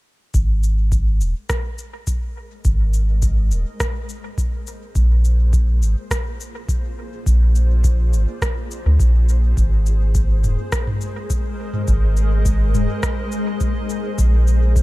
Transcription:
0.34 G#1 G#3, kick, cabasa
0.51 A#4
0.63 cabasa
0.72 G#4
0.92 kick, cabasa
1.14 C5
1.21 D#1, cabasa
1.50 kick, cross-stick, cabasa
1.60 D#5
1.78 cabasa
2.07 kick, cabasa
2.65 G#1, kick, cabasa
2.94 cabasa
3.22 kick, cabasa
3.51 D#1, cabasa
3.80 kick, cross-stick, cabasa
4.09 cabasa
4.38 kick, cabasa
4.67 cabasa
4.95 A#1 A#3, kick, cabasa
5.10 F4
5.25 cabasa
5.53 kick, cabasa
5.82 G#1, cabasa
6.11 kick, cross-stick, cabasa
6.41 cabasa
6.64 D5
6.69 kick, cabasa
7.26 A#1, kick, cabasa
7.55 cabasa
7.84 kick, cabasa
8.13 G#1, cabasa
8.42 kick, cross-stick, cabasa
8.71 cabasa
8.86 D2
9.00 A#1, kick, cabasa
9.29 cabasa
9.57 G#1 G#3, kick, cabasa
9.75 A#4
9.84 D#5, cabasa
10.15 kick, cabasa
10.44 D#1, mid tom, cabasa
10.72 kick, cross-stick, cabasa
10.87 mid tom
11.01 cabasa
11.30 kick, cabasa
11.74 mid tom
11.88 G#1, kick, cabasa
12.17 cabasa
12.45 kick, cabasa
12.74 D#1, mid tom, cabasa
13.03 kick, cross-stick, cabasa
13.32 cabasa
13.61 kick, cabasa
13.90 cabasa
14.18 A#1 A#3, kick, cabasa
14.25 F4
14.47 D5, cabasa
14.76 kick, cabasa

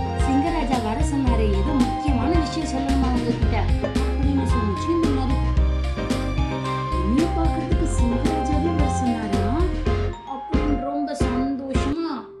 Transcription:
Already playing: F2 C4 A#4 A#5
0.05 G#3 C4 F4 A#4 F5
0.14 C5
0.19 C4 F4 G#4 C5 G5, kick, ride, tambourine
0.46 F1 D#4 F5, ride, tambourine
0.60 snare
0.72 F1, snare, clap, ride, tambourine
1.00 B1 D#4, kick, ride, tambourine
1.26 C2 G3 C4 D#4 C5 C6, kick, ride, tambourine
1.53 F4 A#5, ride, tambourine
1.66 G#1 G3 C4 D#4 C5 G#5
1.80 D#4 G5, snare, clap, ride, tambourine
2.07 G1 C4 F5, kick, ride
2.21 D2 G3 C4 D#4 B4
2.28 C5
2.34 C4 D#4 G4 C5, kick, ride, tambourine
2.61 C2 D#4 A#4 A#5, ride, tambourine
2.76 snare
2.89 C2, snare, clap, tambourine
3.02 snare
3.14 E1 D#4, snare, tambourine
3.29 snare
3.42 F1 G#3 C4 F4 G#4 C5 G#5, kick, crash, tambourine
3.68 C4, kick, ride, tambourine
3.82 G#1 G#3 C4 F4 D5
3.95 C2 C4 F4 G#4 C5, snare, clap, ride, tambourine
4.23 F2 G#5, kick, ride, tambourine
4.36 G3 C4 F4 C5 A#5
4.42 G#3
4.49 C4 F4 G#4 C5 C6, kick, ride, tambourine
4.76 F1 D#4 C5 C6, ride, tambourine
5.03 F1 F4 G#4 C5 G#5, snare, clap, ride, tambourine
5.30 B1 D#4, kick, ride, tambourine
5.43 snare
5.56 C2 G3 C4 D#4 C5 D5 D6, kick, ride
5.84 F4, ride, tambourine
5.97 G#1 G3 C4 D#4 C5
6.10 G1 C4 D#4 G4 C5, snare, clap, ride, tambourine
6.37 C3 D#4 G#5, kick, ride
6.51 G3 C4 D#4 C5 A#5
6.64 C4 D#4 G4 C5 C6, ride, tambourine
6.91 C2 D#4 C5 C6, ride, tambourine
7.18 C2 D#4 G4 C5 G5, snare, clap, ride, tambourine
7.45 E1 C4, kick, ride, tambourine
7.59 snare
7.70 F1 G#3 C4 F4 C5 C6, kick, ride, tambourine
7.98 C4 A#5, kick, ride, tambourine
8.10 G#1 G#3 C4 F4 C5 G#5
8.25 C2 C4 F4 G#4 C5 G5, snare, clap, ride, tambourine
8.52 F2, kick, ride, tambourine
8.64 G#3 C4 F4 C5 F5
8.78 C4 F4 G#4 C5 G5, kick, ride, tambourine
9.06 F1 D#4 F5, ride, tambourine
9.21 snare
9.33 F1 F4 G#4 C5, snare, clap, ride, tambourine
9.60 E1 D#4, kick, open hi-hat, ride, tambourine
9.73 snare
9.85 F1 G#3 C4 F4 G#4 C5 F5, kick, snare, crash
10.13 A#5
10.27 G#5
10.52 F1 G#3 C4 F4 G#4 C5 F5, kick, snare
10.68 F5
11.20 F1 G#3 C4 F4 G#4 C5 F5, kick, snare
11.74 F1 G#3 C4 F4 G#4 C5 F5, kick, snare, crash

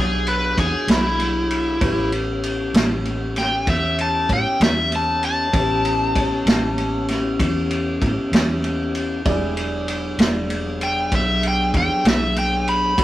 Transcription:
Already playing: B1 B3 D4 F#4 G#4 D5
0.27 B4, ride
0.58 E2 G#4, kick, ride
0.87 B1 E4, snare, ride
1.20 ride
1.51 ride
1.80 A1 B3 C#4 E4 G4 B4 C#5, kick, ride
2.12 ride
2.43 ride
2.74 A1, snare, ride
3.05 ride
3.36 G5, snare, ride
3.67 E2 E5, kick, ride
3.98 A5, ride
4.29 A2 G5, kick, ride
4.60 E2 E5, snare, ride
4.92 A5, ride
5.23 A5, ride
5.53 A1 B3 C#4 E4 G4 B4 C#5, kick, ride
5.85 ride
6.16 kick, ride
6.46 A1, snare, ride
6.78 ride
7.08 snare, ride
7.40 E2, kick, ride
7.71 ride
8.02 A2, kick, ride
8.32 E2, snare, ride
8.64 ride
8.95 ride
9.25 E1 A3 C4 D4 E4 G#4 D5 G5, kick, ride
9.56 F#3 B3 D4 G#4, ride
9.88 ride
10.18 E1, snare, ride
10.50 ride
10.81 G5, ride
11.12 B1 E5, kick, ride
11.43 ride
11.48 G5
11.74 E2 G5, kick, ride
12.05 B1 E5, snare, ride
12.36 G5, ride
12.68 B5, ride
12.97 E1 G#3 B3 D4 F#4 G#4 C#5, kick, ride

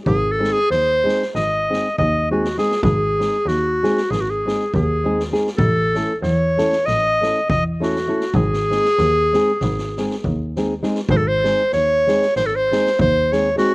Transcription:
0.06 G#1 G#4, kick
0.31 A4
0.39 G#3 C4 D#4 G#4
0.44 snare
0.52 G#4
0.70 D#2 C5, snare
1.04 G#3 C4 D#4 G#4
1.08 snare
1.22 snare
1.35 G#1 D#5, snare
1.70 G#3 C4 D#4 G#4, snare
1.98 D#2 D#5, kick
2.31 G#3 C4 D#4 F#4 G#4
2.45 snare
2.58 G#3 C4 D#4 G#4, snare
2.72 snare
2.83 G#1 G#4, kick
3.19 G#3 C4 D#4 G#4, snare
3.46 D#2 F#4, snare
3.83 G#3 C4 D#4 G#4, snare
3.97 snare
4.10 G#1 G#4, snare
4.21 F#4
4.30 G#4
4.46 G#3 C4 D#4 G#4, snare
4.74 D#2 G#4, kick
5.04 G#3 C4 D#4 G#4
5.20 snare
5.31 G#3 C4 D#4 G#4, snare
5.47 snare
5.57 A1 A4, kick
5.95 A3 C#4 E4 A4, snare
6.22 E2 C#5, snare
6.58 A3 C#4 E4 A4, snare
6.72 snare
6.86 A1 D#5, snare
7.21 A3 C#4 E4 A4, snare
7.50 E2 D#5, kick
7.80 A3 C#4 E4 F#4 A4, snare
7.96 snare
8.08 A3 C#4 E4 A4
8.20 snare
8.34 G#1 G#4, kick
8.53 snare
8.70 G#3 C4 D#4 G#4, snare
8.85 snare
8.98 D#2, snare
9.33 G#3 C4 D#4 G#4, snare
9.61 G#1, kick, snare
9.78 snare
9.97 G#3 C4 D#4 G#4, snare
10.10 snare
10.24 D#2, kick
10.56 G#3 C4 D#4 G#4, snare
10.83 G#3 C4 D#4 G#4, snare
10.95 snare
11.09 G#1 C5, kick
11.17 A4
11.28 C5
11.44 G#3 C4 D#4 G#4, snare
11.72 D#2 C#5, snare
12.07 G#3 C4 D#4 G#4, snare
12.22 snare
12.36 G#1 C5, snare
12.46 A4
12.55 C5
12.71 G#3 C4 D#4 G#4, snare
12.87 snare
12.99 D#2 C5, kick
13.32 G#3 C4 D#4 G#4 C#5, snare
13.56 G#3 C4 D#4 F#4 G#4, snare

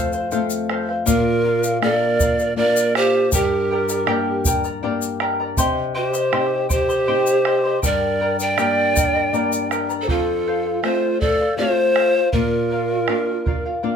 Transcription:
Already playing: F2 A3 C4 F4 A4 C5 F5
0.12 C5 F5, shaker
0.32 A3 C4 F4 A4 C5 F5, bombo rim, shaker
0.50 shaker
0.69 A4 C5 F5, bombo rim
0.89 C5 F5, bombo rim
1.06 A#2 F4 A#4 D5 F5, bombo low, shaker
1.44 A#4 D5 F5
1.63 D5 F5, bombo rim, shaker
1.82 A#3 D4 F4 A4 A#4 D5 F5, bombo rim
1.96 A#4
2.20 A#4 D5 F5, bombo low, shaker
2.39 D5 F5, shaker
2.56 A#3 D4 F4 A#4 D5 F5
2.76 shaker
2.95 G4 A#4 C5 D5 F5, bombo rim
3.14 D5 F5
3.32 G2 G4 A#4 D5 G5 A#5, bombo low, shaker
3.71 A#4 D5 G5 A#5
3.89 A#4 D5 A#5, bombo rim, shaker
4.06 A#3 D4 G4 A#4 D5 G5 A#5, bombo rim
4.45 A#4 D5 G5 A#5, bombo low, shaker
4.64 A#4 D5 A#5, shaker
4.83 A#3 D4 G4 A#4 D5 G5 A#5
5.02 shaker
5.20 A#4 D5 G5 A#5, bombo rim
5.40 A#4 D5 A#5
5.57 C3 G4 C5 D#5 G5 C6, bombo low, shaker
5.94 G4 C5 D#5 G5 C6
6.13 C5 D#5 C6, bombo rim, shaker
6.32 C4 D#4 G4 C5 D#5 G5 C6, bombo rim
6.69 G4 C5 D#5 G5 C6, bombo low, shaker
6.89 C5 D#5 C6, shaker
7.07 C4 D#4 G4 C5 D#5 G5 C6
7.27 shaker
7.45 C5 D#5 G5 C6, bombo rim
7.64 C5 D#5 C6
7.82 G2 A#4 D5 G5 A#5, bombo rim, bombo low, shaker
8.02 bombo rim
8.21 A#4 D5 G5 A#5
8.40 A#4 D5 G5 A#5, shaker
8.58 A#3 D4 G4 A#4 D5 G5 A#5, bombo rim, shaker
8.78 bombo rim
8.95 A#4 D5 G5 A#5, bombo low, shaker
9.15 A#4 D5 A#5, bombo rim
9.33 A#3 D4 G4 A#4 D5 G5 A#5, shaker
9.52 shaker
9.71 A#4 D5 G5 A#5, bombo rim, shaker
9.90 A#4 D5 A#5, bombo rim, shaker
10.02 A4 C5
10.07 F2 F4 A4 C5 F5, bombo low
10.47 A4 C5 F5
10.65 C5 F5
10.83 A3 C4 F4 A4 C5 F5, bombo rim
11.21 A4 C5 D5 F5, bombo low
11.40 C5 F5
11.57 A3 C4 F4 A4 C5 F5
11.96 A4 C5 F5, bombo rim
12.15 C5 F5
12.33 A#2 F4 A#4 D5 F5, bombo low
12.70 A#4 D5 F5
12.90 D5 F5
13.08 A#3 D4 F4 A#4 D5 F5, bombo rim
13.46 A#4 D5 F5, bombo low
13.66 D5 F5
13.83 A#3 D4 F4 A#4 D5 F5

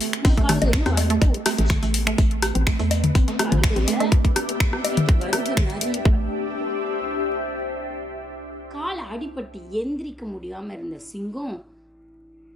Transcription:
Already playing: B3 G4
0.01 open hi-hat, tambourine
0.13 finger snap, closed hi-hat
0.25 A1 C4, kick, closed hi-hat, open hi-hat
0.37 A3, kick, closed hi-hat
0.49 A3, cross-stick, open hi-hat, mid tom, tambourine
0.62 A1, snare, closed hi-hat, low woodblock
0.73 finger snap, kick, snare, closed hi-hat, tambourine
0.86 E2 C4, cross-stick, closed hi-hat
0.97 A3, open hi-hat, tambourine, low woodblock
1.10 A3, closed hi-hat
1.22 A1, kick, closed hi-hat, tambourine, low woodblock
1.34 closed hi-hat
1.46 A3, cross-stick, snare, open hi-hat, tambourine
1.58 A1, snare, closed hi-hat
1.70 A3, finger snap, kick, snare, closed hi-hat, mid tom, tambourine
1.83 A1 A3, closed hi-hat
1.94 open hi-hat, tambourine
2.07 A3, finger snap, closed hi-hat
2.18 A1 A3 B3 D4 B4, kick, closed hi-hat, tambourine
2.31 closed hi-hat
2.42 cross-stick, open hi-hat, tambourine
2.55 A1 C4, closed hi-hat
2.67 A3, finger snap, kick, snare, closed hi-hat, tambourine
2.79 E2 A3, closed hi-hat
2.86 G4
2.91 open hi-hat, tambourine, low woodblock
3.04 closed hi-hat, mid tom
3.15 A1 C4, kick, closed hi-hat, tambourine
3.28 A3 E5, snare, closed hi-hat
3.39 A3, cross-stick, open hi-hat, tambourine
3.52 A1, closed hi-hat, mid tom
3.63 finger snap, kick, snare, closed hi-hat, tambourine
3.76 A1 C4, snare, closed hi-hat
3.88 A3, open hi-hat, tambourine
4.00 A3, closed hi-hat, low woodblock
4.12 kick, closed hi-hat
4.25 kick, closed hi-hat
4.36 cross-stick, open hi-hat
4.49 closed hi-hat
4.60 finger snap, kick, closed hi-hat
4.73 cross-stick
4.84 open hi-hat, low woodblock
4.97 closed hi-hat, mid tom
5.09 kick, closed hi-hat
5.21 closed hi-hat
5.33 cross-stick, open hi-hat
5.46 closed hi-hat
5.57 finger snap, kick, closed hi-hat, mid tom
5.70 closed hi-hat
5.81 open hi-hat
5.94 closed hi-hat
6.05 A1 A3 D4, kick
6.13 G4
6.20 C5
6.27 E5

